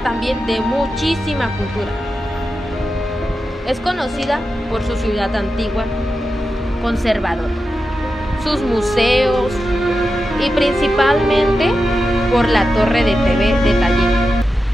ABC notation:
X:1
M:4/4
L:1/16
Q:1/4=68
K:Ab
V:1 name="Violin"
b4 g4 f4 e2 d2 | f4 e8- e2 z2 | c4 c8 c4 | d8 d8 |]
V:2 name="Violin"
G4 B2 B2 A4 c4 | c8 B6- B z | z8 c2 d2 c4 | B4 d4 e2 d6 |]
V:3 name="Viola"
E4 E8 A4 | A8 G4 F4 | E4 A3 G F4 E F G A | G2 F4 E2 D4 F4 |]
V:4 name="Cello" clef=bass
E,,4 G,,4 F,,8 | E,,8 E,,6- E,, z | A,,16 | B,,16 |]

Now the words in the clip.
también de muchísima cultura. Es conocida por su ciudad antigua, conservadora, sus museos y principalmente por la torre de TV de Tallinn,